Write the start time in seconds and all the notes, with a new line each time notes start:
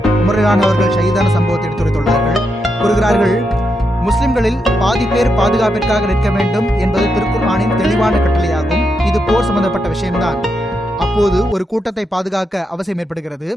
0.04 G#1 G#2 G#3 D#4 F#4 C5
0.34 G#1
0.49 G#3 D#4 F#4 C5
0.62 G#1 C5
0.78 G#3 D#4 F#4 C5
0.91 G#1
1.20 G#1 G#4
1.49 A#1
1.78 G#1
2.06 A#1 A#2 A#3 F4 G#4 C5
2.14 C#5
2.36 D#5
2.64 A#1 F5
2.79 A#3 F4 G#4 C#5
2.93 A#1
3.08 A#3 F4 G#4 A#4
3.22 A#1
3.51 A#1
3.80 A#1
4.08 A#1 A#5
4.37 A#1
4.65 A#1 A#2 A#3 F#4 G#4 C#5
4.95 A#1 G#4
5.10 A#3 F#4 G#4 C#5
5.24 A#1
5.39 A#3 F#4 G#4 C#5
5.53 A#1
5.81 A#1 G#4
6.10 C2
6.39 A#1 G#4
6.68 A#1
6.96 A#1 A#2 A#3 D#4 F#4 C#5
7.26 A#1
7.41 A#3 D#4 F#4 C#5
7.55 A#1
7.70 A#3 D#4 F#4 C#5
7.83 A#1 F4
8.12 C#2 C#3 A#3 F4 G#4 C#5
8.41 D#2
8.60 D#4
8.70 C#2 D#4
8.99 C#2 F4
9.27 A#1 A#2 A#3 F4 G#4 C#5
9.56 A#1 A#3 F4 G#4 C#5
9.85 A#1
10.13 A#1 A#3 F4 G#4 C#5
10.43 A#1 A#4
10.72 A#1
11.01 A#1 G#4
11.29 A#1